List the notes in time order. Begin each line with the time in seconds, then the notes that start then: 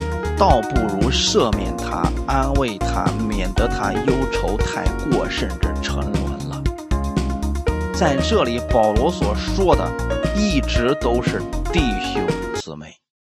Already playing: F#3 D#4 A#4 F5
0.00 D#2
0.12 F4, closed hi-hat
0.23 D#2 G#4, closed hi-hat
0.37 D#4, closed hi-hat
0.48 F#4, kick, closed hi-hat
0.63 D#4, closed hi-hat
0.76 D#2 F#3 D#4 F4 F5, kick, closed hi-hat
0.89 closed hi-hat
1.01 C#2 F#4, snare
1.14 F4, closed hi-hat
1.27 G#1 D#4, closed hi-hat
1.40 F4, closed hi-hat
1.53 A#1 A#3 C#4 D#4 F4, kick, closed hi-hat
1.65 closed hi-hat
1.78 A#1 C#4, closed hi-hat
1.91 D#4, closed hi-hat
2.04 A#1 D#4, snare
2.16 F4, closed hi-hat
2.30 A#1, closed hi-hat
2.42 D#4, closed hi-hat
2.55 F4, kick, closed hi-hat
2.68 D#4, closed hi-hat
2.81 A#1 A#3 C#4 F4, closed hi-hat
2.94 closed hi-hat
3.06 G#1 F#4, snare
3.19 F4, closed hi-hat
3.32 F1 D#4, closed hi-hat
3.45 F4, closed hi-hat
3.56 F#1 A#3 C#4 D#4 F#4, kick, closed hi-hat
3.70 closed hi-hat
3.83 F#1 C#4, closed hi-hat
3.95 D#4 G#4, closed hi-hat
4.08 F#1 D#4 A#4, snare
4.22 F4, closed hi-hat
4.33 F#1 A#4, closed hi-hat
4.48 D#4, closed hi-hat
4.59 F#4 A#4, kick, closed hi-hat
4.73 D#4, closed hi-hat
4.86 F#1 A#3 C#4 F4 F#4, kick, closed hi-hat
4.99 closed hi-hat
5.12 F1 F#4, snare
5.25 F4, closed hi-hat
5.37 C2 D#4, closed hi-hat
5.50 F4, closed hi-hat
5.63 C#2 G#3 C#4 D#4 F4, kick, closed hi-hat
5.76 closed hi-hat
5.89 C#2 C#4, closed hi-hat
6.02 D#4, closed hi-hat
6.14 C#2 D#4, snare
6.27 F4, closed hi-hat
6.40 C#2, closed hi-hat
6.53 D#4, closed hi-hat
6.66 F4, kick, closed hi-hat
6.78 D#4, closed hi-hat
6.91 C#2 G#3 C#4 F4, kick, closed hi-hat
7.04 closed hi-hat
7.17 C2 F#4, snare
7.30 F4, closed hi-hat
7.42 C#2 D#4, closed hi-hat
7.55 F4, closed hi-hat
7.67 D#2 F#3 D#4 F4 A#4, kick, closed hi-hat
7.81 closed hi-hat
7.94 D#2 C#4, closed hi-hat
8.05 D#4 C#5, closed hi-hat
8.18 D#2 D#4 D#5, snare
8.32 F4, closed hi-hat
8.45 D#2, closed hi-hat
8.58 D#4, closed hi-hat
8.69 F#4 D#5, kick, closed hi-hat
8.83 D#4, closed hi-hat
8.96 D#2 F#3 D#4 F4, kick, closed hi-hat
9.09 closed hi-hat
9.22 C#2 F#4, snare
9.35 F4, closed hi-hat
9.47 G#1 D#4, closed hi-hat
9.60 F4, closed hi-hat
9.72 A#1 A#3 C#4 D#4 F4 A#4, kick, closed hi-hat
9.86 closed hi-hat
9.99 A#1 C#4, closed hi-hat
10.10 D#4 C#5, closed hi-hat
10.23 A#1 D#4 D#5, snare
10.37 F4, closed hi-hat
10.50 A#1, closed hi-hat
10.63 D#4, closed hi-hat
10.74 F4 D#5, kick, closed hi-hat
10.88 D#4, closed hi-hat
11.01 A#1 A#3 C#4 F4, closed hi-hat
11.14 closed hi-hat
11.27 G#1 F#4, snare
11.40 F4, closed hi-hat
11.53 F1 D#4, closed hi-hat
11.65 F4, closed hi-hat
11.70 G#4
11.77 F#1 A#3 C#4 D#4 F#4, kick, closed hi-hat
11.91 closed hi-hat
12.04 F#1 C#4, closed hi-hat
12.15 D#4 G#4, closed hi-hat
12.28 F#1 D#4 A#4, snare
12.42 F4, closed hi-hat
12.54 F#1 G#4, closed hi-hat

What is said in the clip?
倒不如赦免他，安慰他，免得他忧愁太过，甚至沉沦了。在这里，保罗所说的一直都是弟兄姊妹，